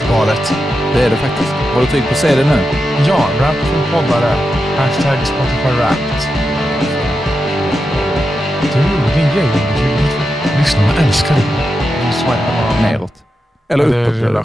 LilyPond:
<<
  \new Staff \with { instrumentName = "Overdriven electric guitar" } { \clef bass \time 4/4 \key g \major \tempo 4 = 133 <g, d g>8 <g, d g>8 <g, d g>8 <g, d g>8 <g, d g>8 <g, d g>8 <g, d g>8 <g, d g>8 | <d a d'>8 <d a d'>8 <d a d'>8 <d a d'>8 <d a d'>8 <d a d'>8 <d a d'>8 <d a d'>8 | <g, d g>8 <g, d g>8 <g, d g>8 <g, d g>8 <g, d g>8 <g, d g>8 <g, d g>8 <g, d g>8 | <d a d'>8 <d a d'>8 <d a d'>8 <d a d'>8 <d a d'>8 <d a d'>8 <d a d'>8 <d a d'>8 |
<g, d g>8 <g, d g>8 <g, d g>8 <g, d g>8 <g, d g>8 <g, d g>8 <g, d g>8 <g, d g>8 | <d a d'>8 <d a d'>8 <d a d'>8 <d a d'>8 <d a d'>8 <d a d'>8 <d a d'>8 <d a d'>8 | <g, d g>8 <g, d g>8 <g, d g>8 <g, d g>8 <e, b, e>8 <e, b, e>8 <e, b, e>8 <e, b, e>8 | <e, b, e>8 r2. r8 | }
  \new Staff \with { instrumentName = "Picked electric bass" } { \clef bass \time 4/4 \key g \major g,,4 g,,8 g,,8 g,,8 g,,8 g,,8 c,8 | d,4 d,8 d,8 d,4 d,4 | g,,4 g,,8 g,,8 g,,8 g,,8 g,,8 c,8 | d,4 d,8 d,8 d,4 fis,,4 |
g,,4 g,,8 g,,8 g,,8 g,,8 g,,8 cis,8 | d,4 d,8 d,8 d,4 a,,4 | g,,4 g,,8 g,,8 e,,8 e,,8 e,,8 e,8 | e,,8 r2. r8 | }
  \new DrumStaff \with { instrumentName = "Drums" } \drummode { \time 4/4 <cymc bd>4 <cymc sn>8 bd8 <cymc bd>4 <cymc sn>8 bd8 | <cymc bd>4 <cymc sn>8 bd8 <cymc bd>4 <cymc sn>8 bd8 | <cymc bd>4 <cymc sn>8 bd8 <cymc bd>4 <cymc sn>8 bd8 | <cymc bd>4 <cymc sn>8 bd8 <cymc bd>4 <cymc sn>8 bd8 |
<cymc bd>4 <cymc sn>8 bd8 <cymc bd>4 <cymc sn>8 bd8 | <cymc bd>4 <cymc sn>8 bd8 <cymc bd>4 <cymc sn>8 bd8 | <cymc bd>4 <cymc sn>8 bd8 <cymc bd>4 sn16 tommh16 toml16 tomfh16 | <cymc bd>4 r4 r4 r4 | }
>>